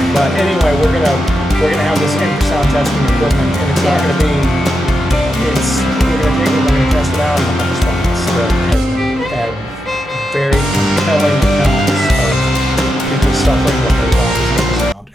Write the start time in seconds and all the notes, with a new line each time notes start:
Already playing: F2 C3 F3 A3 C4
0.15 F2 C3 F3 G3 C4, snare, ride
0.37 F2 C3 F3 F4, ride
0.51 snare
0.60 F2 C3 F3 A3, kick, ride
0.83 F2 C3 F3, kick, ride
1.05 F2 C3 F3 A3, snare, ride
1.28 F2 C3 F3 F4, kick, ride
1.50 G2 D3 G3 G4, kick, ride
1.73 G2 D3 G3 A#3 F4, ride
1.95 G2 D3 G3 D4, snare, ride
2.17 G2 D3 G3 F4 G4, ride
2.40 G2 D3 G3 A#3 D4, kick, ride
2.63 D2 G2 D3 G3 C4, kick, ride
2.85 G2 D3 G3 A#3, snare, ride
3.07 G2 A#2 D3 G3 C4 G4, kick, ride
3.30 F2 C3 F3 G3, kick, ride
3.53 F2 C3 F3 A3, ride
3.75 F2 C3 D3 F3 C4, snare, ride
3.98 F2 C3 F3 F4, ride
4.10 snare
4.20 F2 C3 D3 F3 A3, kick, ride
4.43 F2 C3 F3, kick, ride
4.66 F2 C3 F3 A3, snare, ride
4.88 F2 C3 F3 F4, kick, ride
5.10 C2 C3 G3 C4 D4, kick, ride
5.33 C3 G3 A#3 C4, ride
5.55 C3 G3 A#3 C4, snare, ride
5.78 C3 G3 C4 E4, ride
5.91 snare
6.00 C2 C3 G3 C4, kick, ride
6.21 G2 C3 E3 G3 C4, kick, ride
6.45 C3 G3 C4, snare, ride
6.68 C2 C3 G3 C4 E4, kick, ride
6.90 F2 C3 F3, kick, ride
7.13 F2 C3 F3 A3, ride
7.35 F2 C3 F3 C4, snare, ride
7.59 F2 C3 F3 F4, ride
7.72 snare
7.81 F2 C3 F3 A3, kick, ride
8.04 F2 C3 F3, kick, ride
8.27 F2 C3 F3 A3, snare, ride
8.49 F2 C3 F3 F4, kick, ride
8.72 kick, crash
8.96 G4
9.19 C5
9.86 C5
10.08 C5
10.52 G2 D3 G3 A#4, kick, crash
10.74 G2 D3 G3, ride
10.96 G2 D3 G3 C5, snare, ride
11.18 G2 D3 G3 D5, ride
11.41 G2 D3 G3 D5, kick, ride
11.64 G2 D3 G3 F5, kick, ride
11.77 snare
11.87 G2 D3 G3 E5, snare, ride
12.10 C2 C3 G3 C4, kick, crash
12.32 C3 G3 C4 C5
12.55 C3 G3 C4, ride
12.77 C3 G3 C4, snare, ride
12.99 C3 G3 C4, ride
13.22 G2 C3 G3 C4, kick, ride
13.44 C2 C3 G3 C4, kick, ride
13.57 snare
13.67 C3 G3 C4, snare, ride
13.89 C2 C3 G3 C4, kick, ride
14.05 A4
14.11 A#1 A#2 F3 A#3 A#4, kick, crash
14.35 A#1 A#2 F3 A#3, ride
14.56 A#2 F3 A#3 C5, snare, ride
14.79 A#2 F3 A#3 D5, ride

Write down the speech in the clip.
but anyway, we're gonna we're gonna have this infrasound testing equipment, and it's Yeah. not gonna be. It's we're gonna take it. We're gonna test it out in a couple spots that have have very compelling accounts of people suffering what they thought was infrasound,